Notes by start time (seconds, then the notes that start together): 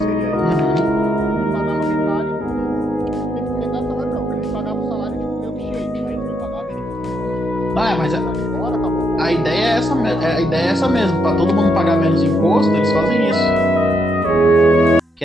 Already playing: B1 G#3 D#4 D#5
0.32 C#2 G#3 E4 F#4 A#4
0.82 E4
1.32 D#2 G3 D#4
2.40 G#1 B3 D#4 G#4
3.48 B3
4.57 C#4
5.08 D#4
5.62 B3 D#5
6.17 C#5
6.69 B1 F#3 D#4 B4
8.16 A#4
8.63 D#4 G#4
9.11 E4
9.57 D#4
10.05 F#4
10.50 F#2 E3 C#4 A#4
10.98 F#4
11.43 E3 C#4 E4 C#5
12.37 G#2 D#3 D#4 B4
12.41 G#3
12.87 C#4
13.32 F#2 B3 E5
13.77 D#5
14.25 E2 E3 G#3 G#4 C#5
14.73 E4